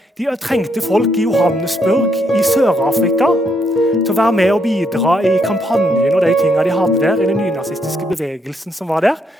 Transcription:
0.50 F#2 A#4
0.82 E4
1.00 A#3
1.33 C#5
1.49 F#2 E5
1.82 C#5
1.97 A#3
2.29 C#5
2.46 F#2 A#4
2.78 E4
2.96 A#3
3.27 A#4
3.45 F#2 E4
3.76 A#4
3.93 A#3
4.24 C#5
4.43 F#2 A#4
4.94 A#3
5.24 C#5
5.42 F#2 E5
5.75 C#5
5.90 A#3
6.26 C#5
6.39 F#2 A#4
6.69 E4
6.86 A#3
7.17 A#4
7.35 C#3 G#4
7.66 F4
7.83 D#3

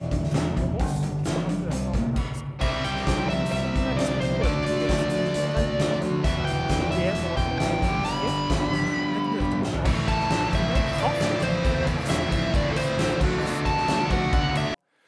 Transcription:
Already playing: E2 B2 E3 G3 D4 E4
0.11 E1 E2 D3, kick, closed hi-hat
0.24 snare
0.32 E1 E2 C#3 E3 G3 D4 E4, snare, closed hi-hat
0.56 E1 E2 B2 E3 G3 D4 E4, kick, closed hi-hat
0.79 G1 G2 D3 G3 B3 D4 G4, kick, closed hi-hat
1.02 G2 D3, closed hi-hat
1.24 G1 G2 E3 G3 B3 D4 G4, snare, closed hi-hat
1.49 G2 D3, closed hi-hat
1.69 C2 C3 G3 C4 D4 E4, closed hi-hat
1.94 A2 C3 A#3, kick, closed hi-hat
2.16 kick, crash
2.61 C2 C3 E3 G3 C4 E4 E5, kick, crash
2.83 C2 G3 C4 E4 G5, closed hi-hat
2.96 snare
3.07 C2 C3 E3 G3 C4 E4, kick, snare, closed hi-hat
3.29 G3 C4 E4 E5, closed hi-hat
3.52 C2 E3 G3 C4 E4 E5, closed hi-hat
3.76 C2, kick, closed hi-hat
3.97 C2 C3 E3 G3 C4 D5, snare, closed hi-hat
4.01 E4
4.20 C2 G3 C4 E4 C5, closed hi-hat
4.42 D2 D3 A3 D4 F#4 D5, kick, closed hi-hat
4.65 D2 A3 D4 F#4 D5, closed hi-hat
4.78 snare
4.88 D2 D3 A3 D4 F#4, kick, snare, closed hi-hat
5.11 A3 D4 F#4, snare, closed hi-hat
5.24 snare
5.34 D2 D3 A3 D4 F#4, closed hi-hat
5.57 D2, kick, closed hi-hat
5.79 D2 D3 A3 D4 F#4, snare, closed hi-hat
6.01 D2 A3 D4 F#4, closed hi-hat
6.24 E1 E2 B2 E3 G3 D4 E4 E5, kick, closed hi-hat
6.45 E1 D4 E4 G5, closed hi-hat
6.49 E3 G3
6.69 E1 E2 B2 E3 G3 D4 E4, kick, snare, closed hi-hat
6.91 D4 E4 E5, closed hi-hat
6.95 E3 G3
7.04 snare
7.14 E1 E3 G3 D4, closed hi-hat
7.18 E4
7.37 E1 G5, kick, closed hi-hat
7.58 A1 E2 B2 E3 G3 D4 E4 G5, snare, closed hi-hat
7.82 G1 G2 D3 B3 D4 G4, kick, closed hi-hat
7.86 G3
8.04 G1 G2 D3 G3 B3 D4 G4 B5, closed hi-hat
8.27 G1 G3 B3 D4 G4, closed hi-hat
8.50 G#1 G2 D3 G3 B3 D4 G4, kick, snare, closed hi-hat
8.73 G3 B3 D4 G4, snare, closed hi-hat
8.85 snare
8.94 G3 B3 D4 G4
9.39 G2 D3 G3 B3 D4 G4, kick
9.52 mid tom
9.62 G3 B3 D4 G4, snare
9.74 floor tom
9.85 A1 A2 E3 A3 C4 E4, kick, crash
10.08 A5, kick, ride
10.19 snare
10.29 A1 E3 A3 C4 E4, snare, ride
10.52 A1 A3 C4 E4 E5, kick, ride
10.74 A2 E3 A3 C4 E4 E5, kick, ride
10.96 A1, ride
11.01 D5
11.19 A2 E3 A3 C4 E4, snare, ride
11.41 A1 A3 C4 E4 C5, ride
11.63 E2 A2 E3 A3 C4 E4, kick, ride
11.87 kick, ride
12.09 E1 E3 A3 C4 E4 E5, snare, ride
12.30 A1 A3 C4 E4, kick, ride
12.52 A1 A2 E3 A3 C4 E4 D5, kick, ride
12.69 A4
12.76 C5, ride
12.97 A1 E3 A3 C4 E4, snare, ride
13.21 D2 D3 A3 B3 D4 F#4, kick, crash
13.42 D2 D3 A3 B3 D4 F#4
13.66 A5, kick, ride
13.77 snare
13.87 D2 D3 A3 B3 D4 F#4, snare, ride
14.09 D2 A3 B3 D4 F#4 F#5, kick, ride
14.31 D3 A3 B3 D4 F#4 F#5, kick, ride
14.55 D2 E5, ride

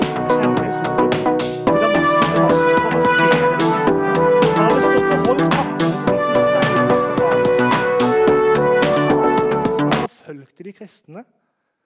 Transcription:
Already playing: B2 D#3 F#3 B3 D#4 F#4 A4
0.02 kick, snare, closed hi-hat
0.16 B1
0.29 B3 D#4 F#4 B4, closed hi-hat
0.43 B2
0.57 B1, kick, closed hi-hat
0.84 B1, closed hi-hat
0.98 B1 B3 D#4 F#4 B4
1.12 A1, kick, snare, closed hi-hat
1.26 B3 D#4 F#4 B4
1.39 B1, open hi-hat
1.67 E2 D3 E3 G3 B3 D4 E4 G4 B4 D5, kick, closed hi-hat
1.94 E2 D4 E4 G4 D5, closed hi-hat
2.22 E2, snare, closed hi-hat
2.36 E3
2.49 E2 D4 E4 G4 B4, kick, open hi-hat
2.77 kick, closed hi-hat
2.91 E2
3.05 B4, kick, closed hi-hat
3.18 E3
3.32 E2, snare, clap, closed hi-hat
3.60 E3 A4, open hi-hat
3.87 E2 D4 E4 G4 B4, kick, closed hi-hat
4.15 E2 B4, closed hi-hat
4.42 E2 A4, snare, closed hi-hat
4.56 E3
4.70 E2 D4 E4 G4 B4, open hi-hat
4.83 D4 E4 G4 B4
4.97 kick, closed hi-hat
5.11 E2
5.25 kick, closed hi-hat
5.39 E3
5.52 E2, snare, clap, closed hi-hat
5.80 E3, open hi-hat
6.07 B1 B2 F#3 B3 D4 F#4 B4 D5, kick, closed hi-hat
6.35 B1 B3 D4 F#4 B4, closed hi-hat
6.62 B1, snare, closed hi-hat
6.76 B2
6.90 B1 B3 D4 F#4 B4, kick, open hi-hat
7.17 B4, kick, closed hi-hat
7.31 B1
7.45 B4, kick, closed hi-hat
7.59 B2
7.72 B1, snare, clap, closed hi-hat
8.00 B2 A4, open hi-hat
8.27 D2 D3 A3 B3 D4 F#4 A4, kick, closed hi-hat
8.55 D2 B4, closed hi-hat
8.82 D2 D5, snare, closed hi-hat
8.96 D3
9.10 D2 B3 D4 F#4 A4, kick, closed hi-hat
9.24 B3 D4 F#4 A4
9.38 kick, closed hi-hat
9.51 D2
9.65 kick, closed hi-hat
9.79 D3
9.93 D2, snare, clap, closed hi-hat

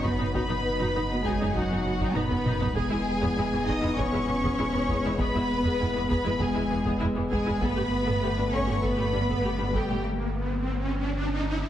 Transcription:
Already playing: F#1 F#3 D#4
0.03 F#2 B3 D#4 F#4 B4 B5, taiko
0.19 F#2 B3 D#4
0.33 F#2 B3 D#4 F#4 B4 B5, taiko
0.49 F#2 B3 D#4
0.80 F#2 D#4 F#4
0.95 F#2 B3 D#4
1.10 F#2 F#3 B3
1.24 F#2 G#3 D#4 F#4 G#4 G#5, taiko
1.41 F#2 B3 D#4
1.53 F#2 F#3 D#4 F#4 F#5, taiko
1.70 F#2 B3 D#4
1.85 F#2 F#3 B3
2.00 F#2 D#4 F#4, taiko
2.15 F#2 B3 D#4 B4 B5, taiko mid
2.30 F#2 F#3 B3, taiko low-mid
2.45 F#2 D#4 F#4, taiko mid
2.61 F#2 B3 D#4, taiko low
2.75 E1 E2 G#3 B3 G#4 G#5, taiko
2.91 E2 G#3 E4
3.22 E2 B3 G#4
3.37 E2 G#3 E4
3.52 E2 E3 B3
3.66 E2 B3 D#4 G#4 D#5 D#6, taiko
3.82 E2 G#3 E4
3.96 E2 B3 C#4 G#4 C#5 C#6, taiko
4.12 E2 G#3 E4
4.27 E2 E3 B3
4.42 E2 B3 G#4, taiko
4.58 E2 G#3 E4
4.73 E2 E3 B3
4.89 E2 B3 G#4, taiko
5.04 E2 G#3 E4
5.18 E2 B3 G#4 B4 B5, taiko
5.34 E2 G#3 E4
5.64 E2 B3 G#4
5.80 E2 G#3 E4
5.94 E2 E3 B3
6.09 E2 B3 G#4 B4 B5, taiko
6.24 E2 G#3 E4
6.39 E2 G#3 B3 G#4 G#5, taiko
6.55 E2 G#3 E4
6.70 E2 E3 B3
6.85 E2 B3 G#4, taiko
7.00 E2 G#3 E4
7.15 E2 E3 B3
7.30 E2 G#3 B3 G#4 G#5, taiko
7.46 E2 G#3 E4
7.61 G1 G2 A3 B3 A4 B4 B5, taiko, riser
7.77 G2 A3 G4
8.06 G2 B3 A4
8.22 G2 A3 G4
8.37 G2 G3 D4
8.52 G2 B3 C#4 A4 C#5 C#6, taiko
8.66 G2 A3 G4
8.81 G2 B3 A4 B4 B5, taiko
8.97 G2 A3 G4
9.13 G2 G3 D4
9.28 G2 B3 A4, taiko
9.43 G2 A3 G4
9.58 G2 G3 D4
9.74 G2 G3 B3 G4 A4 G5, taiko
9.89 G2 A3 G4

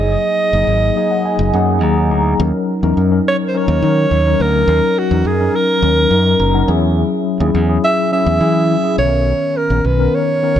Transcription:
Already playing: F#1 F#3 A#3 D#4 G#4 D#5
0.53 F#1 F#3 A#3 D#4 G#4
0.67 G#1
0.95 F#3 A#3 D#4 G#4 D#5
1.11 F#5
1.25 G#5
1.39 F#1
1.53 F#2 F#3 A#3 D#4 G#4 F#5
1.82 D#2 F#3 A#3 D#4 G#4 A#5
2.11 D2 A#5
2.40 D#2 F#3 C#4 D#4 A#4
2.83 E2 F#3 C#4 D#4 A#4
2.97 F#2
3.11 F#3 C#4 D#4 A#4
3.28 C#5
3.48 C5
3.54 F#3 C#4 D#4 A#4 C#5
3.68 D#2
3.82 D#3 F#3 C#4 D#4 A#4
4.11 D#2
4.25 F#3 C#4 D#4 A#4
4.40 D2 A#4
4.68 D#2 F#3 C#4 D#4 A#4
4.99 F#4
5.11 E2 F#3 C#4 D#4 A#4
5.25 F#2 G#4
5.40 F#3 C#4 D#4 A#4
5.56 A#4
5.82 D#2 F#3 C#4 D#4 A#4
6.11 F#2 F#3 C#4 D#4 A#4
6.40 F#1 A#5
6.54 F#3 C#4 D#4 A#4 F#5
6.68 E2 F#3 C#4 E4 G#4 E5
7.40 D#2 F#3 C#4 E4 G#4
7.55 E2
7.69 F#3 C#4 E4 G#4
7.84 E5
8.12 F#3 C#4 E4 G#4 E5
8.26 E2
8.40 E3 F#3 C#4 E4 G#4
8.83 F#3 C#4 E4 G#4
8.98 B1 D3 B3 C#4 A#4 C#5
9.05 D#3
9.57 A#4
9.70 A#1 D#3 B3 C#4 A#4
9.85 B1 B4
9.98 D#3 B3 C#4 A#4
10.15 C#5
10.42 D#3 B3 C#4 A#4

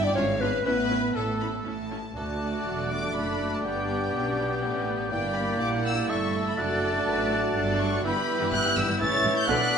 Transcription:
Already playing: G5
0.02 D4 D5
0.14 G#1 G#2 C#4 D4 F4 C#5 F5
0.39 B3 D4 F4 B4
0.64 A1 A2 B3 C#4 E4 B4 E5
0.91 C#4 E4
1.16 A1 A2 A3 C#4 E4 A4 E5
1.40 C#4 E4 B5
1.65 A1 A2 C#4 E4 A5
1.91 C#4 E4
2.15 D2 A3 D4 F#4 A4 D5 A5 F#6
2.42 D5
2.66 E1 E2 F#3 D4
2.90 G3 D6
3.15 F#1 F#2 A3 A4 D5 B5
3.52 A5
3.64 G1 G2 B3 D4 G4 B4 G5 G6
3.90 B3
4.14 B1 B2 C#4 D4
4.39 B3
4.63 A1 A2 C#4 D4 B4
4.89 B3
5.10 G1 G2 A#3 D4 E4 G4 D5 G5
5.35 B5
5.60 A#1 A#2 F#5 D6
5.84 E6
6.08 G1 G2 A3 E4 A4 E5 C#6 A6
6.46 B5
6.57 F#1 F#2 A3 D4 F#4 A4 D5 F#5 A5
7.07 A1 A2 F#3 B4 D5
7.31 A4
7.56 G1 G2 F#3 D4 A4 D5
7.79 C#6
8.03 G1 G2 E3 G3 B3 E4 G4 B4 E5 B5 G6
8.40 G2 E3
8.52 G1 G2 E3 F#6
8.64 G2 E3
8.76 G1 G2 E3 E6
8.88 G2 E3
8.99 A1 A2 C#3 E3 A3 C#4 E4 C#5 E5 A6
9.12 A2 C#3
9.24 A1 A2 E3
9.37 G6
9.47 B1 B2 D3 B3 D4 F#4 D5 F#5 F#6 B6

